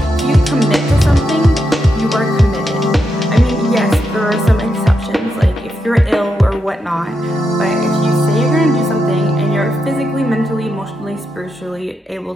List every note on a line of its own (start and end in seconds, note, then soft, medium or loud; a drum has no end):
0.00 0.17 D2 medium
0.00 2.35 D3 medium
0.00 2.35 F3 medium
0.00 2.35 A3 medium
0.00 4.55 C4 medium
0.00 0.17 F4 medium
0.19 4.55 G4 medium
0.19 closed hi-hat medium
0.34 kick loud
0.34 closed hi-hat soft
0.46 closed hi-hat loud
0.62 closed hi-hat medium
0.74 snare loud
0.74 closed hi-hat medium
0.89 kick soft
0.89 closed hi-hat soft
0.92 kick medium
0.95 kick medium
0.99 kick medium
0.99 closed hi-hat medium
1.02 kick medium
1.05 kick medium
1.09 kick medium
1.13 kick loud
1.13 closed hi-hat medium
1.29 closed hi-hat medium
1.44 kick loud
1.44 closed hi-hat soft
1.57 closed hi-hat medium
1.72 snare loud
1.72 closed hi-hat soft
1.84 kick loud
1.84 closed hi-hat medium
2.00 closed hi-hat soft
2.12 closed hi-hat medium
2.39 4.57 E3 medium
2.39 4.57 G3 medium
2.39 4.57 A3 medium
2.39 kick loud
2.39 closed hi-hat medium
2.55 closed hi-hat soft
2.67 closed hi-hat medium
2.82 closed hi-hat medium
2.94 kick loud
2.94 snare loud
2.94 closed hi-hat medium
3.10 closed hi-hat soft
3.22 closed hi-hat medium
3.37 kick loud
3.37 closed hi-hat medium
3.49 closed hi-hat medium
3.65 closed hi-hat soft
3.77 closed hi-hat medium
3.92 kick loud
3.92 snare loud
3.92 closed hi-hat medium
4.04 closed hi-hat medium
4.32 closed hi-hat medium
4.47 kick loud
4.47 closed hi-hat medium
4.59 closed hi-hat medium
4.75 closed hi-hat soft
4.87 kick loud
4.87 closed hi-hat medium
5.02 closed hi-hat medium
5.14 snare loud
5.14 closed hi-hat medium
5.30 closed hi-hat soft
5.42 kick loud
5.42 closed hi-hat medium
5.57 closed hi-hat medium
5.70 closed hi-hat soft
5.85 closed hi-hat soft
5.97 kick loud
5.97 closed hi-hat medium
6.12 snare loud
6.12 closed hi-hat soft
6.25 closed hi-hat soft
6.40 kick loud
6.40 closed hi-hat soft
6.52 closed hi-hat medium
6.67 closed hi-hat soft
6.80 9.76 D3 medium
6.80 9.76 F3 medium
6.80 9.76 A3 medium
6.80 9.76 C4 medium
6.80 9.76 F4 medium